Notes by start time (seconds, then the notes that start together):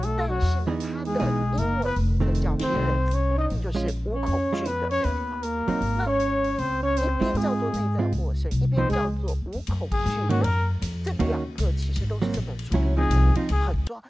Already playing: B1
0.03 A3 A4, closed hi-hat
0.28 F#3 F#4
0.41 E2, open hi-hat
0.67 E3 B3 D#4 G#4
0.80 closed hi-hat
1.05 G#3 G#4, open hi-hat
1.19 B1 E3 B3 D#4 G#4, open hi-hat
1.57 F#1 A#3 A#4, closed hi-hat
1.82 B3 B4, open hi-hat
1.96 F1, open hi-hat
2.20 D#3 A3 C4
2.35 closed hi-hat
2.59 C4 C5, snare, ride
2.74 C2 D#3 A3 C4
3.11 C#4 C#5, closed hi-hat
3.38 D#4 D#5
3.50 A#1, open hi-hat
3.75 G#3 C#4 F4
3.88 closed hi-hat
4.15 C#4 C#5
4.26 F2, open hi-hat
4.53 G#3 C#4 F4
4.65 B3 B4, closed hi-hat
4.90 C#4 C#5, open hi-hat
5.04 D#2 B3 B4, open hi-hat
5.43 A#3 A#4, closed hi-hat
5.68 F#3 C4 D#4, muted upright bass stroke, open hi-hat
5.81 G#1, open hi-hat
6.06 C#4 C#5
6.20 closed hi-hat
6.44 open hi-hat
6.58 C#2 C4 C5, open hi-hat
6.82 C#4 C#5
6.96 C4 C5, closed hi-hat
7.21 G#3 C4 F4, kick, open hi-hat
7.34 G#2 G#3 G#4, open hi-hat
7.73 G#2, closed hi-hat
7.99 G#3 C4 F4
8.12 C#2, open hi-hat
8.51 C2, closed hi-hat
8.77 F3 B3 C4 D#4 C5
8.89 C#2 G#3 G#4, open hi-hat
9.28 closed hi-hat
9.42 D#2
9.52 F2, open hi-hat
9.67 F#2, ride
9.92 G#4, kick, crash
10.05 G#2, hi-hat pedal
10.29 D#3 A#3 C#4 F#4, ride
10.44 F#2 A#4, ride
10.82 F2, hi-hat pedal, ride
11.07 ride
11.19 D#2 D#3 A#3 C#4 F#4, ride
11.58 C#2, hi-hat pedal, ride
11.82 ride
11.96 G#1, ride
12.22 F#3 A#3 C4
12.34 A#1, hi-hat pedal, ride
12.59 ride
12.71 C#2 F#3 C#4 E4, ride
12.97 F3 C4 D#4 G#4
13.10 C2, hi-hat pedal, ride
13.35 F3 C4 D#4 F4, ride
13.49 C#2 G#4, ride
13.74 kick